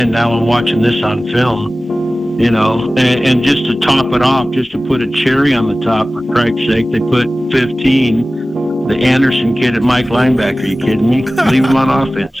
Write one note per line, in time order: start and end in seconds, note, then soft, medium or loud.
0.00 0.21 D#3 medium
0.00 0.21 G3 medium
0.00 0.21 A3 medium
0.00 0.22 C4 medium
0.00 0.22 F4 medium
0.00 4.60 A4 medium
0.32 0.53 D#3 medium
0.32 0.53 G3 medium
0.32 0.53 A3 medium
0.32 0.53 C4 medium
0.32 0.54 F4 medium
0.60 1.43 D#3 medium
0.60 1.43 G3 medium
0.60 1.43 A3 medium
0.60 1.43 C4 medium
0.60 1.43 F4 medium
1.89 2.40 D#3 medium
1.89 2.40 G3 medium
1.89 2.40 A3 medium
1.89 2.41 C4 medium
1.89 2.41 F4 loud
2.59 2.80 D#3 loud
2.59 2.81 G3 medium
2.59 2.81 A3 medium
2.59 2.81 C4 medium
2.59 2.81 F4 loud
2.87 3.09 D#3 medium
2.87 3.09 G3 medium
2.87 3.09 A3 medium
2.87 3.09 C4 medium
2.87 3.09 G4 loud
3.16 3.68 D#3 medium
3.16 3.68 G3 medium
3.16 3.68 A3 medium
3.16 3.68 C4 medium
3.16 3.69 F4 loud
3.87 4.58 D#3 medium
3.87 4.58 G3 medium
3.87 4.58 A3 medium
3.87 4.58 C4 medium
3.87 4.58 F4 loud
4.73 5.34 D#3 medium
4.73 5.35 G#3 medium
4.73 5.35 A#3 medium
4.73 5.35 C#4 medium
4.73 5.35 F4 medium
5.58 6.09 D#3 medium
5.58 6.09 G#3 medium
5.58 6.10 A#3 medium
5.58 6.10 C#4 medium
5.58 6.10 F4 medium
6.28 6.80 D#3 medium
6.28 6.80 G#3 medium
6.28 6.80 A#3 medium
6.28 6.80 C#4 medium
6.28 6.81 F4 loud
7.00 7.61 D#3 medium
7.00 7.61 G#3 medium
7.00 7.61 A#3 medium
7.00 7.62 C#4 medium
7.00 7.62 F4 medium
7.85 8.36 D#3 medium
7.85 8.36 G#3 medium
7.85 8.37 A#3 medium
7.85 8.37 C#4 medium
7.85 8.37 G4 loud
8.55 8.84 D#3 loud
8.55 8.84 G#3 medium
8.55 8.84 A#3 medium
8.55 8.84 C#4 loud
8.55 8.84 F4 loud
8.84 9.18 C#3 medium
8.84 9.19 G#3 medium
8.84 9.19 A#3 medium
8.84 9.19 C4 medium
8.84 9.19 F4 loud
9.27 9.88 C#3 medium
9.27 9.88 G#3 medium
9.27 9.89 A#3 medium
9.27 9.89 C4 medium
9.27 9.89 F4 loud
10.12 10.63 C#3 medium
10.12 10.63 G#3 medium
10.12 10.63 A#3 medium
10.12 10.64 C4 medium
10.12 10.64 G4 loud
10.82 11.10 C#3 medium
10.82 11.10 G#3 medium
10.82 11.11 A#3 medium
10.82 11.10 C4 loud
10.82 11.11 F4 loud
11.10 11.45 D#3 medium
11.10 11.45 G3 medium
11.10 11.45 G#3 medium
11.10 11.45 C4 medium
11.10 11.45 G4 medium
11.54 12.15 D#3 medium
11.54 12.15 G3 medium
11.54 12.15 G#3 medium
11.54 12.15 C4 medium
11.54 12.15 G4 medium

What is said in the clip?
And now I'm watching this on film, you know, and, and just to top it off, just to put a cherry on the top, for Christ's sake, they put 15 the Anderson kid at Mike linebacker. Are you kidding me? Leave him on offense.